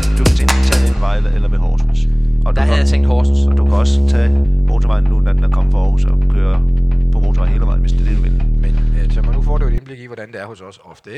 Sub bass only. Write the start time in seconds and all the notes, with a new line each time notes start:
Already playing: G#1
0.40 C2
0.73 C2
0.96 D#1
2.59 C#2
4.45 F#1
6.54 F1
8.40 D#1